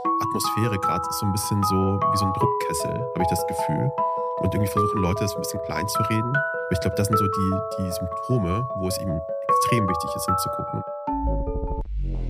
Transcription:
\new Staff \with { instrumentName = "Celesta" } { \time 3/4 \key e \major \tempo 4 = 76 << { cis'''8 dis'''8 e'''4 dis'''8 cis'''8 | b''4 gis''8 a''8 b''4 | \key a \major d'''4. e'''8 fis'''4 | e'''2. |
cis'''8 d'''8 e'''4 a''4 | } \\ { e'16 b''16 gis''16 b'16 gis''16 b''16 gis''16 b''16 gis''16 b'16 e''16 gis''16 | gis'16 b'16 e''16 b'16 e''16 b'16 e''16 b'16 e''16 b'16 e''16 b'16 | gis'16 b''16 e''16 b'16 e''16 b''16 e''16 b''16 e''16 b'16 e''16 b'16 | a'16 cis'''16 e''16 cis''16 e''16 cis'''16 e''16 cis'''16 e''16 cis''16 e''16 cis''16 |
b'16 d''16 gis''16 d''16 gis''16 d''16 gis''16 d''16 cis'16 cis''16 a'16 a''16 | } >> }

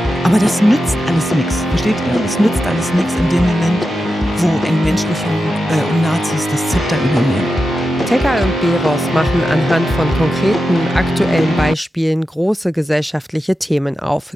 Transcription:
<<
  \new Staff \with { instrumentName = "Transistor combo organ" } { \time 4/4 \key aes \major \tempo 4 = 143 <f' aes' c''>1~ | <f' aes' c''>1 | <ees' aes' c''>1~ | <ees' aes' c''>1 |
\key f \minor <f' aes' c''>1~ | <f' aes' c''>1 | <f' aes' c''>1 | }
  \new Staff \with { instrumentName = "Distorted electric guitar" } { \clef bass \time 4/4 \key aes \major <f, c f>8 <c f>8 <f, c f>8 <c f>8 <f, c f>8 <c f>8 <f, c f>4 | <f, c f>8 <c f>8 <f, c f>8 <c f>8 <f, c f>8 <c f>8 <f, c f>4 | <aes, ees aes>8 <ees aes>8 <aes, ees aes>8 <ees aes>8 <aes, ees aes>8 <ees aes>8 <aes, ees aes>4 | <aes, ees aes>8 <ees aes>8 <aes, ees aes>8 <ees aes>8 <aes, ees aes>8 <ees aes>8 <aes, ees aes>4 |
\key f \minor <f, c f>4. <f, c f>4. <f, c f>4 | <f, c f>4. <f, c f>4. <f, c f>4 | <f, c f>4. <f, c f>4. <f, c f>4 | }
  \new DrumStaff \with { instrumentName = "Drums" } \drummode { \time 4/4 <hho bd>8 hho8 <hho sn>16 sn16 hho8 <hho bd>8 hho8 <hho sn>8 <hho bd>8 | <hho bd>8 hho8 <hho sn>8 hho8 <hho bd>8 hho16 sn16 <hho sn>8 <hho bd>8 | <hho bd>8 hho8 <hho sn>16 sn16 hho8 <hho bd>8 hho8 <hho sn>8 <hho bd>8 | r4 r4 r4 r4 |
<cymc bd>8 cymr8 <cymr sn>8 cymr8 <bd cymr>8 cymr8 <cymr sn>8 <bd cymr>8 | <bd cymr>8 cymr8 <cymr sn>8 cymr8 <bd cymr>8 cymr8 <cymr sn>8 <bd cymr>8 | <bd cymr>8 cymr8 <cymr sn>8 cymr8 <bd cymr>8 cymr8 <cymr sn>8 <bd cymr>8 | }
>>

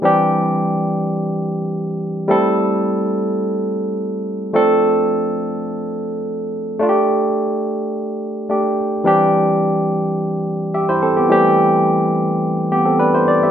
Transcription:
\new Staff \with { instrumentName = "Tine electric piano" } { \time 4/4 \key c \major \tempo 4 = 106 << { r1 | r1 | r1 | r1 |
r2. <g' e''>16 <e' c''>16 <c' a'>16 <b g'>16~ | <b g'>16 r2 r16 <b g'>16 <c' a'>16 <d' b'>16 <e' c''>16 d''16 <g' e''>16 | } \\ { <e g c' d' g'>1 | <g a c' e' a'>1 | <f a c' d' a'>1 | <a d' f' g'>2. <a d' g'>4 |
<e g c' d' g'>1 | <e g a c' g'>1 | } >> }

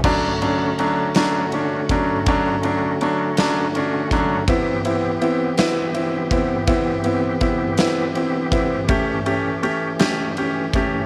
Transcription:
<<
  \new Staff \with { instrumentName = "Grand piano" } { \time 6/8 \key d \major \tempo 4. = 54 <fis cis' d'>8 <fis cis' d'>8 <fis cis' d'>8 <fis cis' d'>8 <cis' d'>8 <fis cis' d'>8 | <fis cis' d'>8 <fis cis' d'>8 <fis cis' d'>8 <fis cis' d'>8 <cis' d'>8 <fis cis' d'>8 | <b c' e'>8 <b c' e'>8 <b c' e'>8 <b c' e'>8 <c' e'>8 <b c' e'>8 | <b c' e'>8 <b c' e'>8 <b c' e'>8 <b c' e'>8 <c' e'>8 <b c' e'>8 |
<a cis' g'>8 <a cis' g'>8 <a cis' g'>8 <a cis' g'>8 <cis' g'>8 <a cis' g'>8 | }
  \new Staff \with { instrumentName = "Tonewheel organ" } { \time 6/8 \key d \major << { <d fis'>2.~ | <d fis'>2. | <e g'>2.~ | <e g'>2.~ |
<e g'>2. | } \\ { <a cis'>2.~ | <a cis'>2. | <b c'>2.~ | <b c'>2. |
<a cis'>2. | } >> }
  \new DrumStaff \with { instrumentName = "Drums" } \drummode { \time 6/8 <cymc bd>8 cymr8 cymr8 <cymr sn>8 cymr8 <bd cymr>8 | <bd cymr>8 cymr8 cymr8 <cymr sn>8 cymr8 <bd cymr>8 | <bd cymr>8 cymr8 cymr8 <cymr sn>8 cymr8 <bd cymr>8 | <bd cymr>8 cymr8 <bd cymr>8 <cymr sn>8 cymr8 <bd cymr>8 |
<bd cymr>8 cymr8 cymr8 <cymr sn>8 cymr8 <bd cymr>8 | }
>>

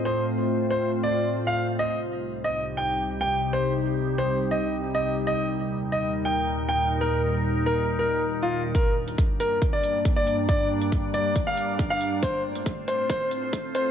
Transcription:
<<
  \new Staff \with { instrumentName = "Grand piano" } { \time 4/4 \key g \minor \tempo 4 = 138 c''8 r4 c''8 r16 d''8 r8 f''8 r16 | ees''8 r4 ees''8 r16 g''8 r8 g''8 r16 | c''8 r4 c''8 r16 ees''8 r8 ees''8 r16 | ees''8 r4 ees''8 r16 g''8 r8 g''8 r16 |
bes'8 r4 bes'8 r16 bes'8 r8 f'8 r16 | bes'8 r4 bes'8 r16 d''8 r8 d''8 r16 | d''8 r4 d''8 r16 f''8 r8 f''8 r16 | c''8 r4 c''8 c''8 r4 c''8 | }
  \new Staff \with { instrumentName = "Ambient pad" } { \time 4/4 \key g \minor << { <a, a f' c''>1 | <c, c ees' g'>1~ | <c, c ees' g'>1 | <ees, bes, ees' bes'>1~ |
<ees, bes, ees' bes'>1 | <g, g d' d''>1~ | <g, g d' d''>1 | <a, a f' c''>1 | } \\ { c'1 | g1~ | g1~ | g1~ |
g1 | bes1~ | bes1 | c'1 | } >> }
  \new DrumStaff \with { instrumentName = "Drums" } \drummode { \time 4/4 r4 r4 r4 r4 | r4 r4 r4 r4 | r4 r4 r4 r4 | r4 r4 r4 r4 |
r4 r4 r4 r4 | <hh bd>8. hh16 <hh bd>8 hh8 <hh bd>8 hh8 <hh bd>8 hh8 | <hh bd>8. hh16 <hh bd>8 hh8 <hh bd>8 hh8 <hh bd>8 hh8 | <hh bd>8. hh16 <hh bd>8 hh8 <hh bd>8 hh8 <hh bd>8 hh8 | }
>>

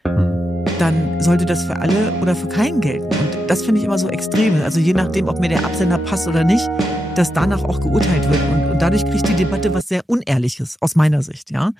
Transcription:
<<
  \new Staff \with { instrumentName = "Analog synth pad" } { \time 4/4 \key f \phrygian \tempo 4 = 98 << { f''1 | ees''1 | ges''1 | f''1 | } \\ { <f c' aes'>1~ | <f c' aes'>1 | <ees ees' bes'>1 | <des des' aes'>1 | } >> }
  \new Staff \with { instrumentName = "Picked electric bass" } { \clef bass \time 4/4 \key f \phrygian f,1~ | f,1 | ees,1 | des,1 | }
  \new DrumStaff \with { instrumentName = "Drums" } \drummode { \time 4/4 r4 sn4 r4 sn4 | r4 sn4 r4 sn4 | r4 sn4 r4 sn4 | r4 sn8 sn8 r4 sn4 | }
>>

